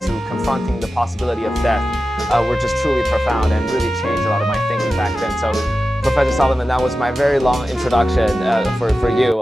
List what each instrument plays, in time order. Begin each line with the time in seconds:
0.06 upright bass G#2, trumpet A#4, ride
0.31 grand piano F3 A#3 D#4 G#4
0.43 upright bass F#2, hi-hat pedal, ride
0.68 kick
0.81 upright bass F2, hi-hat pedal, ride
1.18 upright bass D#2, trumpet G#4, ride
1.43 grand piano A#3 D#4 F4 F#4
1.55 upright bass C2, hi-hat pedal, ride
1.92 upright bass C#2, ride
2.18 snare
2.29 upright bass A#1, trumpet C5, ride
2.67 upright bass C2, ride
3.04 upright bass C#2, hi-hat pedal, ride
3.29 grand piano D#3 G#3 C#4 F4, trumpet G#4, ride
3.39 upright bass D#2, trumpet A4 A#4, ride
3.65 muted upright bass stroke, snare
3.79 upright bass F2, hi-hat pedal, ride
4.04 grand piano D#3 G#3 C#4 F4, trumpet C#5
4.16 upright bass G#2, ride
4.40 trumpet D#5
4.53 upright bass A#2, trumpet C#5, ride
4.77 grand piano D#3 G#3 C#4 F4, trumpet C5, snare
4.90 upright bass F2, trumpet A#4, hi-hat pedal, ride
5.04 snare
5.15 trumpet G#4, muted upright bass stroke, snare
5.28 upright bass D#2, hi-hat pedal
5.53 trumpet C#5, snare, ride
5.65 upright bass G#1
6.03 upright bass C2, trumpet C5, hi-hat pedal, ride
6.28 grand piano D#3 G#3 C#4 F#4, ride
6.40 upright bass C#2, trumpet A#4, ride
6.64 trumpet D#4
6.78 upright bass D#2, grand piano D#3 G#3 C#4 F#4, ride
7.15 upright bass C2, hi-hat pedal, ride
7.28 upright bass G#1
7.40 upright bass F#1, grand piano D#3 G#3 C#4 F#4, ride
7.53 upright bass C#2, hi-hat pedal, ride
7.66 snare
7.75 trumpet F4, snare, ride
7.90 upright bass D#2, grand piano F#3 C4 A#4 F5, trumpet F#4, ride
8.15 kick
8.27 upright bass F#2, hi-hat pedal, ride
8.52 trumpet A#4, ride
8.64 upright bass A#2, trumpet G#4, ride
8.89 trumpet F#4, kick, ride
9.02 upright bass G#2, grand piano D#3 G#3 C#4 F#4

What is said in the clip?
to confronting the possibility of death uh, were just truly profound and really changed a lot of my thinking back then. So, Professor Solomon, that was my very long introduction uh, for, for you.